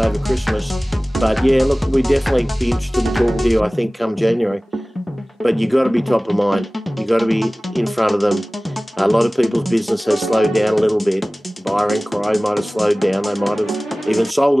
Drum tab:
CC |--------------------------------|--------------------------------|x-------------------------------|--------------------------------|
RD |x---x---x---x---x---x---x---x---|x---x---x---x---x---x---x---x---|--------------------------------|--------------------------------|
HH |x-x-o-x-x-x-o-x-x-x-oxx-x-x-o-x-|x-x-o-x-x-x-o-x-x-x-oxx-x-x-o-x-|x-x-o-x-x-x-o-x-x-x-oxx-x-x-o-x-|x-x-o-x-x-x-o-x-x-x-oxx-x-x-o-x-|
CP |--------x---------------x-------|--------x---------------x-------|--------------------------------|--------------------------------|
T2 |--o-------o---------------o-----|--o-------o---------------o-----|--o-------o---------------o-----|--o-------o---------------o-----|
BD |o-------o-------o---o---o-------|o-------o-------o-------o-------|--------------------------------|--------------------------------|

CC |--------------------------------|--------------------------------|--------------------------------|--------------------------------|
RD |--------------------------------|--------------------------------|--------------------------------|--------------------------------|
HH |x-x-o-x-x-x-o-x-x-x-oxx-x-x-o-x-|x-x-o-x-x-x-o-x-x-x-oxx-x-x-o-x-|x-x-o-x-x-x-o-x-x-x-oxx-x-x-o-x-|x-x-o-x-x-x-o-x-x-x-oxx-x-x-o-x-|
CP |--------------------------------|--------------------------------|--------------------------------|--------------------------------|
T2 |--o-------o---------------o-----|--o-------o---------------o-----|--------------------------------|--------------------------------|
BD |--------------------------------|--------------------------------|o-------o-------o-------o-------|o-------o-------o-------o-------|